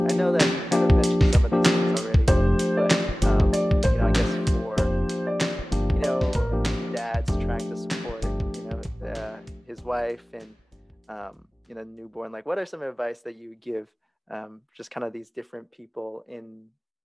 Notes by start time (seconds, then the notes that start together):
Already playing: F3 A#3 D4 G4
0.09 closed hi-hat
0.40 snare, clap, closed hi-hat
0.71 F3 A#3 D4 G4, closed hi-hat
0.90 kick
1.04 closed hi-hat
1.21 kick, snare
1.33 kick, closed hi-hat
1.52 F3 A#3 D4 G4
1.65 snare, clap, closed hi-hat
1.97 closed hi-hat
2.14 kick
2.28 F1 F3 A3 D4 G4 C5, kick, closed hi-hat
2.59 closed hi-hat
2.77 D5
2.90 snare, clap, closed hi-hat
3.09 muted fingered electric bass stroke
3.22 G1 F3 A3 D4 G4, closed hi-hat
3.40 kick
3.53 D5, closed hi-hat
3.71 kick
3.83 A1 C5, kick, closed hi-hat
4.01 F3 A3 D4 G4
4.15 snare, clap, closed hi-hat
4.47 kick, closed hi-hat
4.76 F1 F3 A#3 D4 G4 C5, kick, closed hi-hat
5.09 closed hi-hat
5.27 D5
5.40 snare, clap, closed hi-hat
5.59 muted fingered electric bass stroke
5.71 G1 F3 A#3 D4 G4, closed hi-hat
5.90 kick
6.02 D5, closed hi-hat
6.21 kick, snare
6.33 A1 A#4, kick, closed hi-hat
6.52 F3 A#3 D4 G4
6.65 snare, clap, closed hi-hat
6.97 closed hi-hat
7.14 kick
7.28 F1 F3 A3 D4 G4, kick, closed hi-hat
7.60 closed hi-hat
7.91 snare, clap, closed hi-hat
8.09 muted fingered electric bass stroke
8.22 G1 F3 A3 D4 G4, closed hi-hat
8.40 kick
8.54 closed hi-hat
8.71 kick
8.83 A1, kick, closed hi-hat
9.01 F3 A3 D4 G4
9.15 snare, clap, closed hi-hat
9.47 kick, closed hi-hat
9.77 F1 F3 A#3 D4 G4, kick, closed hi-hat
10.10 closed hi-hat
10.41 snare, clap, closed hi-hat
10.59 muted fingered electric bass stroke
10.71 G1 F3 A#3 D4 G4, closed hi-hat
10.90 kick
11.04 closed hi-hat
11.21 kick, snare
11.33 A1, kick, closed hi-hat
11.52 F3 A#3 D4 G4
11.65 snare, clap, closed hi-hat
11.97 closed hi-hat
12.14 kick